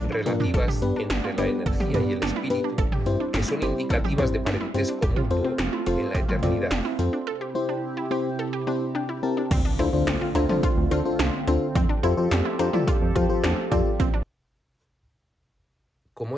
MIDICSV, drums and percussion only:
0, 0, Header, 1, 2, 480
1, 0, Start_track
1, 0, Tempo, 560748
1, 462, Time_signature, 4, 2, 24, 8
1, 12183, End_track
2, 0, Start_track
2, 0, Title_t, "Drums"
2, 223, Note_on_c, 9, 42, 67
2, 223, Note_on_c, 9, 45, 83
2, 309, Note_off_c, 9, 42, 0
2, 309, Note_off_c, 9, 45, 0
2, 342, Note_on_c, 9, 43, 86
2, 428, Note_off_c, 9, 43, 0
2, 462, Note_on_c, 9, 36, 111
2, 462, Note_on_c, 9, 42, 78
2, 547, Note_off_c, 9, 36, 0
2, 548, Note_off_c, 9, 42, 0
2, 580, Note_on_c, 9, 45, 88
2, 666, Note_off_c, 9, 45, 0
2, 702, Note_on_c, 9, 42, 50
2, 788, Note_off_c, 9, 42, 0
2, 941, Note_on_c, 9, 38, 116
2, 941, Note_on_c, 9, 42, 74
2, 1026, Note_off_c, 9, 42, 0
2, 1027, Note_off_c, 9, 38, 0
2, 1180, Note_on_c, 9, 42, 74
2, 1265, Note_off_c, 9, 42, 0
2, 1421, Note_on_c, 9, 36, 99
2, 1421, Note_on_c, 9, 42, 73
2, 1507, Note_off_c, 9, 36, 0
2, 1507, Note_off_c, 9, 42, 0
2, 1540, Note_on_c, 9, 47, 87
2, 1626, Note_off_c, 9, 47, 0
2, 1661, Note_on_c, 9, 42, 68
2, 1662, Note_on_c, 9, 45, 96
2, 1746, Note_off_c, 9, 42, 0
2, 1747, Note_off_c, 9, 45, 0
2, 1900, Note_on_c, 9, 38, 110
2, 1901, Note_on_c, 9, 42, 62
2, 1985, Note_off_c, 9, 38, 0
2, 1986, Note_off_c, 9, 42, 0
2, 2141, Note_on_c, 9, 42, 69
2, 2227, Note_off_c, 9, 42, 0
2, 2380, Note_on_c, 9, 42, 74
2, 2381, Note_on_c, 9, 36, 111
2, 2466, Note_off_c, 9, 42, 0
2, 2467, Note_off_c, 9, 36, 0
2, 2499, Note_on_c, 9, 45, 90
2, 2585, Note_off_c, 9, 45, 0
2, 2620, Note_on_c, 9, 42, 53
2, 2706, Note_off_c, 9, 42, 0
2, 2858, Note_on_c, 9, 38, 115
2, 2858, Note_on_c, 9, 42, 76
2, 2944, Note_off_c, 9, 38, 0
2, 2944, Note_off_c, 9, 42, 0
2, 3098, Note_on_c, 9, 42, 72
2, 3184, Note_off_c, 9, 42, 0
2, 3340, Note_on_c, 9, 36, 103
2, 3340, Note_on_c, 9, 42, 71
2, 3425, Note_off_c, 9, 42, 0
2, 3426, Note_off_c, 9, 36, 0
2, 3460, Note_on_c, 9, 47, 84
2, 3545, Note_off_c, 9, 47, 0
2, 3580, Note_on_c, 9, 36, 87
2, 3581, Note_on_c, 9, 42, 67
2, 3582, Note_on_c, 9, 45, 96
2, 3666, Note_off_c, 9, 36, 0
2, 3666, Note_off_c, 9, 42, 0
2, 3667, Note_off_c, 9, 45, 0
2, 3821, Note_on_c, 9, 38, 119
2, 3822, Note_on_c, 9, 42, 64
2, 3906, Note_off_c, 9, 38, 0
2, 3907, Note_off_c, 9, 42, 0
2, 4061, Note_on_c, 9, 42, 70
2, 4147, Note_off_c, 9, 42, 0
2, 4301, Note_on_c, 9, 36, 117
2, 4301, Note_on_c, 9, 42, 78
2, 4386, Note_off_c, 9, 42, 0
2, 4387, Note_off_c, 9, 36, 0
2, 4419, Note_on_c, 9, 45, 90
2, 4505, Note_off_c, 9, 45, 0
2, 4542, Note_on_c, 9, 42, 51
2, 4627, Note_off_c, 9, 42, 0
2, 4780, Note_on_c, 9, 38, 108
2, 4780, Note_on_c, 9, 42, 78
2, 4865, Note_off_c, 9, 42, 0
2, 4866, Note_off_c, 9, 38, 0
2, 5019, Note_on_c, 9, 42, 73
2, 5105, Note_off_c, 9, 42, 0
2, 5261, Note_on_c, 9, 36, 102
2, 5262, Note_on_c, 9, 42, 75
2, 5347, Note_off_c, 9, 36, 0
2, 5347, Note_off_c, 9, 42, 0
2, 5380, Note_on_c, 9, 47, 89
2, 5466, Note_off_c, 9, 47, 0
2, 5502, Note_on_c, 9, 42, 69
2, 5503, Note_on_c, 9, 45, 96
2, 5587, Note_off_c, 9, 42, 0
2, 5588, Note_off_c, 9, 45, 0
2, 5742, Note_on_c, 9, 38, 117
2, 5743, Note_on_c, 9, 42, 67
2, 5827, Note_off_c, 9, 38, 0
2, 5828, Note_off_c, 9, 42, 0
2, 5983, Note_on_c, 9, 42, 71
2, 6068, Note_off_c, 9, 42, 0
2, 8140, Note_on_c, 9, 42, 81
2, 8140, Note_on_c, 9, 49, 97
2, 8141, Note_on_c, 9, 36, 121
2, 8226, Note_off_c, 9, 42, 0
2, 8226, Note_off_c, 9, 49, 0
2, 8227, Note_off_c, 9, 36, 0
2, 8381, Note_on_c, 9, 42, 54
2, 8467, Note_off_c, 9, 42, 0
2, 8620, Note_on_c, 9, 42, 76
2, 8621, Note_on_c, 9, 38, 120
2, 8706, Note_off_c, 9, 38, 0
2, 8706, Note_off_c, 9, 42, 0
2, 8859, Note_on_c, 9, 42, 78
2, 8859, Note_on_c, 9, 56, 64
2, 8945, Note_off_c, 9, 42, 0
2, 8945, Note_off_c, 9, 56, 0
2, 8982, Note_on_c, 9, 47, 97
2, 9068, Note_off_c, 9, 47, 0
2, 9101, Note_on_c, 9, 36, 102
2, 9102, Note_on_c, 9, 42, 78
2, 9187, Note_off_c, 9, 36, 0
2, 9187, Note_off_c, 9, 42, 0
2, 9341, Note_on_c, 9, 42, 68
2, 9427, Note_off_c, 9, 42, 0
2, 9581, Note_on_c, 9, 38, 120
2, 9582, Note_on_c, 9, 42, 68
2, 9666, Note_off_c, 9, 38, 0
2, 9667, Note_off_c, 9, 42, 0
2, 9823, Note_on_c, 9, 42, 74
2, 9908, Note_off_c, 9, 42, 0
2, 10062, Note_on_c, 9, 36, 118
2, 10062, Note_on_c, 9, 42, 81
2, 10147, Note_off_c, 9, 42, 0
2, 10148, Note_off_c, 9, 36, 0
2, 10302, Note_on_c, 9, 42, 53
2, 10388, Note_off_c, 9, 42, 0
2, 10541, Note_on_c, 9, 38, 116
2, 10541, Note_on_c, 9, 42, 81
2, 10626, Note_off_c, 9, 42, 0
2, 10627, Note_off_c, 9, 38, 0
2, 10780, Note_on_c, 9, 42, 79
2, 10780, Note_on_c, 9, 56, 64
2, 10866, Note_off_c, 9, 42, 0
2, 10866, Note_off_c, 9, 56, 0
2, 10902, Note_on_c, 9, 47, 95
2, 10988, Note_off_c, 9, 47, 0
2, 11022, Note_on_c, 9, 36, 105
2, 11022, Note_on_c, 9, 42, 78
2, 11107, Note_off_c, 9, 36, 0
2, 11108, Note_off_c, 9, 42, 0
2, 11262, Note_on_c, 9, 36, 92
2, 11262, Note_on_c, 9, 42, 71
2, 11347, Note_off_c, 9, 36, 0
2, 11348, Note_off_c, 9, 42, 0
2, 11501, Note_on_c, 9, 38, 117
2, 11502, Note_on_c, 9, 42, 68
2, 11587, Note_off_c, 9, 38, 0
2, 11588, Note_off_c, 9, 42, 0
2, 11742, Note_on_c, 9, 36, 96
2, 11742, Note_on_c, 9, 42, 73
2, 11827, Note_off_c, 9, 36, 0
2, 11827, Note_off_c, 9, 42, 0
2, 11982, Note_on_c, 9, 36, 121
2, 11982, Note_on_c, 9, 42, 82
2, 12068, Note_off_c, 9, 36, 0
2, 12068, Note_off_c, 9, 42, 0
2, 12183, End_track
0, 0, End_of_file